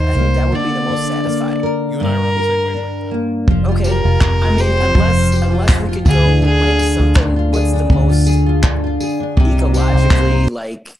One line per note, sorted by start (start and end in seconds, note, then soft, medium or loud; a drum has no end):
0.00 0.12 D#2 medium
0.00 0.52 D#3 medium
0.00 0.15 A#3 medium
0.00 0.61 D#4 medium
0.00 1.63 A#4 medium
0.00 0.56 C5 medium
0.15 0.49 C2 medium
0.15 1.25 A#3 medium
0.52 2.08 D3 medium
0.52 1.64 D5 medium
0.89 2.08 D4 medium
1.26 2.08 A#3 medium
1.63 2.08 A#4 medium
2.00 3.56 G2 medium
2.00 3.08 A#4 loud
2.37 3.56 A#4 medium
2.74 3.56 D4 medium
3.11 3.56 A#3 medium
3.48 4.01 F1 medium
3.48 4.95 F3 medium
3.48 kick loud
3.69 4.05 F4 medium
3.84 4.57 G4 medium
3.84 4.61 A#4 loud
3.84 tambourine medium
4.05 4.20 F1 loud
4.05 4.42 F4 medium
4.21 4.91 F1 loud
4.21 4.77 C4 medium
4.21 kick loud
4.21 clap loud
4.42 5.15 F4 medium
4.58 5.31 G4 medium
4.58 5.70 C5 loud
4.58 tambourine medium
4.79 5.67 C4 medium
4.95 6.02 F1 loud
4.95 6.05 F3 medium
4.95 kick loud
5.16 5.51 F4 medium
5.32 6.14 G4 medium
5.32 tambourine medium
5.52 5.88 F4 medium
5.68 6.14 C4 medium
5.68 kick loud
5.68 clap loud
5.89 6.62 F4 medium
6.05 6.96 D2 medium
6.05 6.41 D3 medium
6.05 6.41 G#4 loud
6.05 kick loud
6.05 tambourine medium
6.25 7.15 D4 medium
6.42 7.88 D3 medium
6.42 7.13 G#4 loud
6.62 6.98 F4 medium
6.79 7.51 G#4 medium
6.79 tambourine medium
7.00 7.15 D2 loud
7.00 7.35 F4 medium
7.16 7.86 D2 loud
7.16 7.72 D4 medium
7.16 kick loud
7.16 clap loud
7.36 8.08 F4 medium
7.53 8.25 G#4 medium
7.53 tambourine medium
7.73 8.62 D4 medium
7.90 8.96 D2 medium
7.90 9.36 D3 medium
7.90 kick loud
8.09 8.45 F4 medium
8.26 8.99 G#4 medium
8.26 tambourine medium
8.46 8.83 F4 medium
8.63 9.19 D4 medium
8.63 kick loud
8.63 clap loud
8.84 9.45 F4 medium
9.00 9.45 G#4 medium
9.00 tambourine medium
9.20 9.45 D4 medium
9.37 9.90 C2 loud
9.37 10.48 C3 loud
9.37 kick loud
9.57 9.94 D#4 medium
9.74 10.47 G4 medium
9.74 10.48 C5 medium
9.74 tambourine medium
9.93 10.09 C2 loud
9.93 10.30 D#4 medium
10.10 10.48 C2 loud
10.10 10.48 A#3 medium
10.10 kick loud
10.10 clap loud
10.31 10.48 D#4 medium